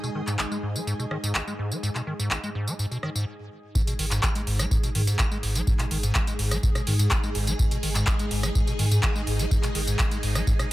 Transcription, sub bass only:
3.99 G#1
4.47 G#1
4.95 G#2
5.43 G#1
5.91 G#1
6.39 G#1
6.87 G#2
7.35 G#1
7.83 G#1
8.31 G#1
8.79 G#2
9.27 G#1
9.75 G#1
10.23 G#1

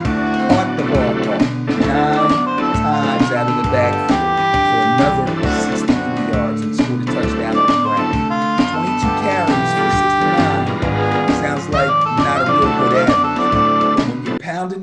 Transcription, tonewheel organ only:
0.07 D4
0.36 C4
0.51 F#3 D4
0.78 A3 C4 E4 F#4
1.67 D3 A3 C4 E4 A4
2.57 F#3 C4 D4 E4 A4
3.02 F#3 C4 D4 E4 A4
5.26 F#3 C4 D4 E4 A4
7.06 F#3 C4 D4 E4 A4
7.96 F#3 C4 D4 E4 A4
9.75 G3 B3 D4 F4 A4
10.20 G3 B3 D4 F4 A4
10.65 G#3 B3 D4 F4 A#4
12.45 F#3 C4 D4 E4 A4
13.35 F#3 C4 D4 E4 A4
14.25 F#3 C4 D4 E4 A4

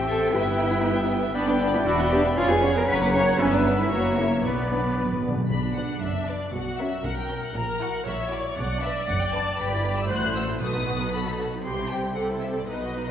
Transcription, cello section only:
0.08 A4
0.33 E4
1.35 B3
1.48 D4
1.74 E4
1.86 F#4
2.12 G4
2.37 F4
2.51 G#4
2.76 A#4
2.89 B4
3.14 C#5
3.40 C#4
3.54 D4
3.79 E4
3.92 F#4
4.18 A#3
4.44 B3
5.50 B2
6.02 F#2
6.53 B2
7.05 B2
7.56 A#2
8.07 A#2
8.58 B2
9.08 F#2
9.59 G2
10.10 A2
10.62 B2
11.63 C3
12.69 B2

